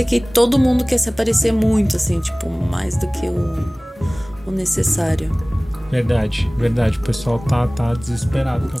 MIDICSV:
0, 0, Header, 1, 8, 480
1, 0, Start_track
1, 0, Key_signature, 5, "minor"
1, 0, Tempo, 431655
1, 619, Time_signature, 4, 2, 24, 8
1, 9713, End_track
2, 0, Start_track
2, 0, Title_t, "Synth bell"
2, 0, Program_c, 0, 98
2, 6141, Note_on_c, 0, 85, 88
2, 6369, Note_off_c, 0, 85, 0
2, 6859, Note_on_c, 0, 83, 93
2, 8255, Note_off_c, 0, 83, 0
2, 9713, End_track
3, 0, Start_track
3, 0, Title_t, "Felt piano"
3, 0, Program_c, 1, 0
3, 139, Note_on_c, 1, 75, 83
3, 326, Note_off_c, 1, 75, 0
3, 382, Note_on_c, 1, 71, 79
3, 567, Note_off_c, 1, 71, 0
3, 620, Note_on_c, 1, 73, 107
3, 958, Note_off_c, 1, 73, 0
3, 981, Note_on_c, 1, 76, 83
3, 1074, Note_off_c, 1, 76, 0
3, 1341, Note_on_c, 1, 78, 81
3, 1527, Note_off_c, 1, 78, 0
3, 1576, Note_on_c, 1, 76, 90
3, 1764, Note_off_c, 1, 76, 0
3, 1821, Note_on_c, 1, 76, 95
3, 2007, Note_off_c, 1, 76, 0
3, 2058, Note_on_c, 1, 75, 78
3, 2245, Note_off_c, 1, 75, 0
3, 2542, Note_on_c, 1, 76, 118
3, 2879, Note_off_c, 1, 76, 0
3, 2900, Note_on_c, 1, 75, 84
3, 2993, Note_off_c, 1, 75, 0
3, 3256, Note_on_c, 1, 73, 78
3, 3444, Note_off_c, 1, 73, 0
3, 3506, Note_on_c, 1, 76, 82
3, 3690, Note_off_c, 1, 76, 0
3, 3737, Note_on_c, 1, 75, 83
3, 4190, Note_off_c, 1, 75, 0
3, 4218, Note_on_c, 1, 73, 82
3, 4405, Note_off_c, 1, 73, 0
3, 4459, Note_on_c, 1, 83, 97
3, 4798, Note_off_c, 1, 83, 0
3, 4818, Note_on_c, 1, 87, 80
3, 4911, Note_off_c, 1, 87, 0
3, 5181, Note_on_c, 1, 88, 67
3, 5367, Note_off_c, 1, 88, 0
3, 5417, Note_on_c, 1, 87, 90
3, 5604, Note_off_c, 1, 87, 0
3, 5657, Note_on_c, 1, 87, 75
3, 5844, Note_off_c, 1, 87, 0
3, 5896, Note_on_c, 1, 85, 71
3, 6084, Note_off_c, 1, 85, 0
3, 6382, Note_on_c, 1, 87, 111
3, 6719, Note_off_c, 1, 87, 0
3, 6739, Note_on_c, 1, 85, 78
3, 6833, Note_off_c, 1, 85, 0
3, 7100, Note_on_c, 1, 83, 82
3, 7286, Note_off_c, 1, 83, 0
3, 7345, Note_on_c, 1, 87, 82
3, 7529, Note_off_c, 1, 87, 0
3, 7583, Note_on_c, 1, 88, 87
3, 7768, Note_off_c, 1, 88, 0
3, 7819, Note_on_c, 1, 87, 83
3, 8006, Note_off_c, 1, 87, 0
3, 8060, Note_on_c, 1, 83, 79
3, 8246, Note_off_c, 1, 83, 0
3, 8301, Note_on_c, 1, 85, 107
3, 8639, Note_off_c, 1, 85, 0
3, 8662, Note_on_c, 1, 88, 85
3, 8754, Note_off_c, 1, 88, 0
3, 9021, Note_on_c, 1, 90, 81
3, 9207, Note_off_c, 1, 90, 0
3, 9258, Note_on_c, 1, 88, 93
3, 9445, Note_off_c, 1, 88, 0
3, 9502, Note_on_c, 1, 88, 98
3, 9688, Note_off_c, 1, 88, 0
3, 9713, End_track
4, 0, Start_track
4, 0, Title_t, "Grand piano"
4, 0, Program_c, 2, 0
4, 0, Control_c, 2, 64, 127
4, 0, Note_on_c, 2, 75, 69
4, 110, Note_on_c, 2, 56, 55
4, 121, Note_off_c, 2, 75, 0
4, 129, Note_on_c, 2, 68, 53
4, 147, Note_on_c, 2, 71, 49
4, 164, Note_on_c, 2, 75, 61
4, 569, Note_on_c, 2, 49, 61
4, 588, Note_off_c, 2, 56, 0
4, 605, Note_on_c, 2, 56, 57
4, 614, Note_off_c, 2, 68, 0
4, 623, Note_off_c, 2, 71, 0
4, 632, Note_off_c, 2, 75, 0
4, 635, Control_c, 2, 64, 0
4, 641, Note_on_c, 2, 64, 62
4, 677, Note_on_c, 2, 73, 73
4, 794, Control_c, 2, 64, 127
4, 3995, Control_c, 2, 64, 0
4, 4386, Note_off_c, 2, 56, 0
4, 4390, Note_off_c, 2, 49, 0
4, 4403, Note_on_c, 2, 56, 59
4, 4426, Note_off_c, 2, 64, 0
4, 4439, Note_on_c, 2, 68, 63
4, 4444, Note_off_c, 2, 73, 0
4, 4475, Note_on_c, 2, 71, 63
4, 4511, Note_on_c, 2, 75, 75
4, 4668, Control_c, 2, 64, 127
4, 7747, Note_off_c, 2, 56, 0
4, 7765, Note_off_c, 2, 68, 0
4, 7783, Note_off_c, 2, 71, 0
4, 7792, Note_on_c, 2, 56, 55
4, 7801, Note_off_c, 2, 75, 0
4, 7809, Note_on_c, 2, 68, 51
4, 7828, Note_on_c, 2, 71, 51
4, 7845, Note_on_c, 2, 75, 61
4, 8250, Note_on_c, 2, 49, 65
4, 8269, Note_off_c, 2, 56, 0
4, 8286, Note_on_c, 2, 56, 62
4, 8295, Note_off_c, 2, 68, 0
4, 8304, Note_off_c, 2, 71, 0
4, 8313, Note_off_c, 2, 75, 0
4, 8315, Control_c, 2, 64, 0
4, 8322, Note_on_c, 2, 64, 65
4, 8358, Note_on_c, 2, 73, 74
4, 8525, Control_c, 2, 64, 127
4, 9713, Note_off_c, 2, 49, 0
4, 9713, Note_off_c, 2, 56, 0
4, 9713, Note_off_c, 2, 64, 0
4, 9713, Note_off_c, 2, 73, 0
4, 9713, End_track
5, 0, Start_track
5, 0, Title_t, "Analog synth pad"
5, 0, Program_c, 3, 89
5, 4460, Note_on_c, 3, 51, 82
5, 4461, Note_on_c, 3, 56, 76
5, 4461, Note_on_c, 3, 59, 75
5, 4461, Note_on_c, 3, 68, 90
5, 8262, Note_off_c, 3, 51, 0
5, 8262, Note_off_c, 3, 59, 0
5, 8262, Note_off_c, 3, 68, 0
5, 8300, Note_on_c, 3, 52, 82
5, 8300, Note_on_c, 3, 61, 74
5, 8300, Note_on_c, 3, 68, 89
5, 9713, Note_off_c, 3, 52, 0
5, 9713, Note_off_c, 3, 56, 0
5, 9713, Note_off_c, 3, 61, 0
5, 9713, Note_off_c, 3, 68, 0
5, 9713, End_track
6, 0, Start_track
6, 0, Title_t, "Brass ensemble"
6, 0, Program_c, 4, 61
6, 4460, Note_on_c, 4, 44, 104
6, 4460, Note_on_c, 4, 47, 92
6, 4460, Note_on_c, 4, 51, 121
6, 4613, Note_off_c, 4, 44, 0
6, 4613, Note_off_c, 4, 47, 0
6, 4613, Note_off_c, 4, 51, 0
6, 6379, Note_on_c, 4, 44, 96
6, 6379, Note_on_c, 4, 51, 111
6, 6380, Note_on_c, 4, 47, 101
6, 6532, Note_off_c, 4, 44, 0
6, 6532, Note_off_c, 4, 51, 0
6, 6533, Note_off_c, 4, 47, 0
6, 8300, Note_on_c, 4, 44, 98
6, 8300, Note_on_c, 4, 49, 98
6, 8300, Note_on_c, 4, 52, 108
6, 8453, Note_off_c, 4, 44, 0
6, 8453, Note_off_c, 4, 49, 0
6, 8453, Note_off_c, 4, 52, 0
6, 9713, End_track
7, 0, Start_track
7, 0, Title_t, "808-style bass"
7, 0, Program_c, 5, 38
7, 0, Note_on_c, 5, 32, 103
7, 591, Note_off_c, 5, 32, 0
7, 620, Note_on_c, 5, 37, 112
7, 1426, Note_off_c, 5, 37, 0
7, 1459, Note_on_c, 5, 37, 105
7, 1805, Note_off_c, 5, 37, 0
7, 1819, Note_on_c, 5, 37, 102
7, 2050, Note_off_c, 5, 37, 0
7, 2060, Note_on_c, 5, 37, 103
7, 2290, Note_off_c, 5, 37, 0
7, 2300, Note_on_c, 5, 37, 105
7, 2876, Note_off_c, 5, 37, 0
7, 2899, Note_on_c, 5, 37, 98
7, 3015, Note_off_c, 5, 37, 0
7, 3019, Note_on_c, 5, 37, 108
7, 3250, Note_off_c, 5, 37, 0
7, 3259, Note_on_c, 5, 37, 109
7, 3720, Note_off_c, 5, 37, 0
7, 3739, Note_on_c, 5, 37, 103
7, 3970, Note_off_c, 5, 37, 0
7, 4459, Note_on_c, 5, 32, 113
7, 5266, Note_off_c, 5, 32, 0
7, 5299, Note_on_c, 5, 44, 106
7, 5645, Note_off_c, 5, 44, 0
7, 5659, Note_on_c, 5, 32, 109
7, 5890, Note_off_c, 5, 32, 0
7, 5900, Note_on_c, 5, 32, 107
7, 6130, Note_off_c, 5, 32, 0
7, 6140, Note_on_c, 5, 32, 107
7, 6486, Note_off_c, 5, 32, 0
7, 6740, Note_on_c, 5, 32, 100
7, 6855, Note_off_c, 5, 32, 0
7, 6859, Note_on_c, 5, 32, 112
7, 7090, Note_off_c, 5, 32, 0
7, 7099, Note_on_c, 5, 32, 106
7, 7560, Note_off_c, 5, 32, 0
7, 7580, Note_on_c, 5, 32, 104
7, 8271, Note_off_c, 5, 32, 0
7, 8300, Note_on_c, 5, 37, 114
7, 9106, Note_off_c, 5, 37, 0
7, 9139, Note_on_c, 5, 37, 105
7, 9485, Note_off_c, 5, 37, 0
7, 9500, Note_on_c, 5, 37, 103
7, 9713, Note_off_c, 5, 37, 0
7, 9713, End_track
8, 0, Start_track
8, 0, Title_t, "Drums"
8, 141, Note_on_c, 9, 42, 71
8, 252, Note_off_c, 9, 42, 0
8, 260, Note_on_c, 9, 37, 95
8, 371, Note_off_c, 9, 37, 0
8, 382, Note_on_c, 9, 46, 60
8, 494, Note_off_c, 9, 46, 0
8, 619, Note_on_c, 9, 42, 83
8, 620, Note_on_c, 9, 36, 117
8, 730, Note_off_c, 9, 42, 0
8, 731, Note_off_c, 9, 36, 0
8, 860, Note_on_c, 9, 42, 68
8, 972, Note_off_c, 9, 42, 0
8, 1099, Note_on_c, 9, 42, 75
8, 1210, Note_off_c, 9, 42, 0
8, 1339, Note_on_c, 9, 42, 72
8, 1339, Note_on_c, 9, 46, 56
8, 1450, Note_off_c, 9, 42, 0
8, 1450, Note_off_c, 9, 46, 0
8, 1459, Note_on_c, 9, 36, 98
8, 1459, Note_on_c, 9, 42, 42
8, 1571, Note_off_c, 9, 36, 0
8, 1571, Note_off_c, 9, 42, 0
8, 1578, Note_on_c, 9, 42, 72
8, 1579, Note_on_c, 9, 38, 112
8, 1690, Note_off_c, 9, 42, 0
8, 1691, Note_off_c, 9, 38, 0
8, 1819, Note_on_c, 9, 36, 94
8, 1930, Note_off_c, 9, 36, 0
8, 2059, Note_on_c, 9, 42, 44
8, 2060, Note_on_c, 9, 36, 97
8, 2139, Note_off_c, 9, 42, 0
8, 2139, Note_on_c, 9, 42, 60
8, 2171, Note_off_c, 9, 36, 0
8, 2180, Note_on_c, 9, 37, 93
8, 2219, Note_off_c, 9, 42, 0
8, 2219, Note_on_c, 9, 42, 75
8, 2291, Note_off_c, 9, 37, 0
8, 2300, Note_on_c, 9, 36, 94
8, 2302, Note_off_c, 9, 42, 0
8, 2302, Note_on_c, 9, 42, 83
8, 2411, Note_off_c, 9, 36, 0
8, 2413, Note_off_c, 9, 42, 0
8, 2538, Note_on_c, 9, 42, 80
8, 2649, Note_off_c, 9, 42, 0
8, 2780, Note_on_c, 9, 42, 64
8, 2891, Note_off_c, 9, 42, 0
8, 2899, Note_on_c, 9, 36, 98
8, 3010, Note_off_c, 9, 36, 0
8, 3019, Note_on_c, 9, 42, 75
8, 3130, Note_off_c, 9, 42, 0
8, 3259, Note_on_c, 9, 36, 88
8, 3259, Note_on_c, 9, 42, 74
8, 3370, Note_off_c, 9, 36, 0
8, 3370, Note_off_c, 9, 42, 0
8, 3499, Note_on_c, 9, 42, 72
8, 3500, Note_on_c, 9, 38, 112
8, 3610, Note_off_c, 9, 42, 0
8, 3611, Note_off_c, 9, 38, 0
8, 3739, Note_on_c, 9, 36, 88
8, 3741, Note_on_c, 9, 42, 66
8, 3850, Note_off_c, 9, 36, 0
8, 3852, Note_off_c, 9, 42, 0
8, 3979, Note_on_c, 9, 36, 113
8, 3979, Note_on_c, 9, 38, 95
8, 4090, Note_off_c, 9, 38, 0
8, 4091, Note_off_c, 9, 36, 0
8, 4459, Note_on_c, 9, 42, 83
8, 4459, Note_on_c, 9, 49, 107
8, 4460, Note_on_c, 9, 36, 123
8, 4570, Note_off_c, 9, 42, 0
8, 4571, Note_off_c, 9, 36, 0
8, 4571, Note_off_c, 9, 49, 0
8, 4700, Note_on_c, 9, 42, 65
8, 4811, Note_off_c, 9, 42, 0
8, 4938, Note_on_c, 9, 42, 78
8, 5050, Note_off_c, 9, 42, 0
8, 5179, Note_on_c, 9, 42, 72
8, 5290, Note_off_c, 9, 42, 0
8, 5299, Note_on_c, 9, 36, 101
8, 5411, Note_off_c, 9, 36, 0
8, 5419, Note_on_c, 9, 38, 111
8, 5419, Note_on_c, 9, 42, 75
8, 5530, Note_off_c, 9, 42, 0
8, 5531, Note_off_c, 9, 38, 0
8, 5659, Note_on_c, 9, 36, 95
8, 5771, Note_off_c, 9, 36, 0
8, 5900, Note_on_c, 9, 36, 95
8, 5900, Note_on_c, 9, 42, 75
8, 6011, Note_off_c, 9, 36, 0
8, 6011, Note_off_c, 9, 42, 0
8, 6020, Note_on_c, 9, 37, 96
8, 6131, Note_off_c, 9, 37, 0
8, 6140, Note_on_c, 9, 36, 99
8, 6142, Note_on_c, 9, 42, 84
8, 6251, Note_off_c, 9, 36, 0
8, 6253, Note_off_c, 9, 42, 0
8, 6378, Note_on_c, 9, 42, 83
8, 6490, Note_off_c, 9, 42, 0
8, 6621, Note_on_c, 9, 42, 70
8, 6732, Note_off_c, 9, 42, 0
8, 6740, Note_on_c, 9, 36, 97
8, 6851, Note_off_c, 9, 36, 0
8, 6859, Note_on_c, 9, 42, 77
8, 6971, Note_off_c, 9, 42, 0
8, 7099, Note_on_c, 9, 36, 94
8, 7100, Note_on_c, 9, 42, 78
8, 7210, Note_off_c, 9, 36, 0
8, 7211, Note_off_c, 9, 42, 0
8, 7340, Note_on_c, 9, 42, 74
8, 7341, Note_on_c, 9, 38, 115
8, 7451, Note_off_c, 9, 42, 0
8, 7452, Note_off_c, 9, 38, 0
8, 7580, Note_on_c, 9, 36, 97
8, 7582, Note_on_c, 9, 42, 68
8, 7691, Note_off_c, 9, 36, 0
8, 7693, Note_off_c, 9, 42, 0
8, 7821, Note_on_c, 9, 42, 70
8, 7932, Note_off_c, 9, 42, 0
8, 7940, Note_on_c, 9, 37, 101
8, 8052, Note_off_c, 9, 37, 0
8, 8062, Note_on_c, 9, 46, 84
8, 8174, Note_off_c, 9, 46, 0
8, 8299, Note_on_c, 9, 42, 81
8, 8300, Note_on_c, 9, 36, 122
8, 8410, Note_off_c, 9, 42, 0
8, 8411, Note_off_c, 9, 36, 0
8, 8540, Note_on_c, 9, 42, 66
8, 8652, Note_off_c, 9, 42, 0
8, 8779, Note_on_c, 9, 42, 77
8, 8890, Note_off_c, 9, 42, 0
8, 9019, Note_on_c, 9, 42, 73
8, 9130, Note_off_c, 9, 42, 0
8, 9140, Note_on_c, 9, 36, 98
8, 9251, Note_off_c, 9, 36, 0
8, 9259, Note_on_c, 9, 42, 76
8, 9260, Note_on_c, 9, 38, 113
8, 9370, Note_off_c, 9, 42, 0
8, 9371, Note_off_c, 9, 38, 0
8, 9500, Note_on_c, 9, 36, 91
8, 9611, Note_off_c, 9, 36, 0
8, 9713, End_track
0, 0, End_of_file